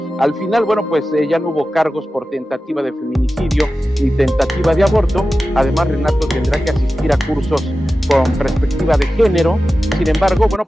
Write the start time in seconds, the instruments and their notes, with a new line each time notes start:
Already playing: ambient pad G#3 C4 D#4 G4 A#4 C5 D#5, synth texture C5
2.69 synth keys D#4
3.15 ambient pad F3, kick
3.28 ambient pad F4, closed hi-hat
3.37 detuned saw bass F1, low bongo, cabasa
3.47 ambient pad G#3
3.51 detuned saw bass F1, kick, closed hi-hat
3.60 synth keys G#4, finger snap
3.83 detuned saw bass C2, ambient pad D#5, cabasa
3.97 closed hi-hat
4.28 synth pluck C5, kick, closed hi-hat, cabasa
4.42 closed hi-hat
4.50 synth keys A#4, finger snap
4.64 closed hi-hat, low bongo
4.70 detuned saw bass C2, synth keys D#5, cabasa
4.87 closed hi-hat, low bongo
4.95 kick
5.09 closed hi-hat, cabasa
5.18 detuned saw bass F1, synth pluck G#4, low bongo, cabasa
5.32 detuned saw bass F1, kick, closed hi-hat
5.40 synth keys F4, finger snap
5.59 synth keys G#4, cabasa
5.63 detuned saw bass C2
5.73 synth keys A#4, closed hi-hat
5.86 synth keys D#4
6.04 detuned saw bass C2, synth keys G4, kick, closed hi-hat, cabasa
6.09 synth pluck A#4
6.22 closed hi-hat
6.31 finger snap, low bongo
6.45 kick, closed hi-hat
6.54 finger snap, low bongo, cabasa
6.67 detuned saw bass C2, closed hi-hat
6.75 ambient pad G#3, synth keys C4, kick
6.84 ambient pad D#4
6.90 ambient pad C5, closed hi-hat
6.98 detuned saw bass G#1, low bongo, cabasa
7.12 detuned saw bass G#1, kick, closed hi-hat
7.16 ambient pad A#4
7.21 finger snap
7.43 detuned saw bass D#2, cabasa
7.57 closed hi-hat
7.66 synth keys C4
7.89 kick, closed hi-hat, cabasa
8.03 closed hi-hat
8.11 finger snap
8.25 closed hi-hat, low bongo
8.34 detuned saw bass D#1, cabasa
8.48 closed hi-hat, low bongo
8.56 kick
8.71 closed hi-hat, cabasa
8.79 detuned saw bass G#1, low bongo, cabasa
8.93 detuned saw bass G#1, kick, closed hi-hat
9.02 finger snap
9.24 detuned saw bass D#2, cabasa
9.38 closed hi-hat
9.46 synth keys G#3
9.69 kick, closed hi-hat, cabasa
9.83 closed hi-hat
9.91 detuned saw bass G#1, finger snap, low bongo
10.05 kick, closed hi-hat
10.15 finger snap, low bongo, cabasa
10.28 closed hi-hat
10.36 ambient pad C#3, synth keys A#3, kick
10.51 closed hi-hat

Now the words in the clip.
Al final, bueno, pues eh, ya no hubo cargos por tentativa de feminicidio ni tentativa de aborto. Además, Renato tendrá que asistir a cursos con perspectiva de género. Sin embargo, bueno,